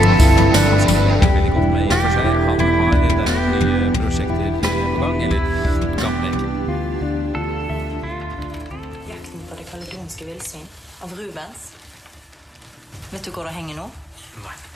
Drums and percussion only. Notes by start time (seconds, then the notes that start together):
0.20 kick, tambourine
0.37 floor tom
0.54 snare, tambourine
0.88 floor tom, tambourine
1.22 kick, floor tom
1.90 snare
2.59 floor tom
2.93 kick
3.09 floor tom
3.26 snare
3.60 floor tom
3.94 kick, floor tom
4.63 snare
5.31 kick, floor tom
5.65 kick
5.81 floor tom
5.98 snare
6.33 floor tom